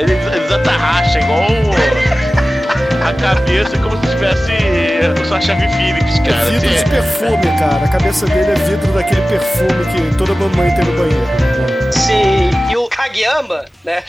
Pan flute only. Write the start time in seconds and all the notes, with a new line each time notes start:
0.08 D5
0.50 C5
0.78 F5
0.93 F5
1.77 C5
2.20 D#5
2.35 D5
2.78 C5
3.06 D5
3.20 C5
4.06 C5
4.48 E5
4.62 D5
5.03 C5
5.33 F5
5.46 F5
6.32 D5
6.74 D#5
6.89 D5
7.31 F5
7.44 G5
8.01 F5
8.30 D#5
8.58 D5
9.00 F5
9.14 D5
9.56 C5
9.85 F5
10.56 F5
10.84 A#4
11.27 D5
11.40 C5
11.95 G5
12.52 G5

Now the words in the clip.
Ele, ele atarracha igual a cabeça, como se tivesse. fosse uma chave Phillips, cara. É vidro Assim, de perfume, cara. A cabeça dele é vidro daquele perfume que toda mamãe tem no banheiro, meu irmão. Se... E o Kageyama, né?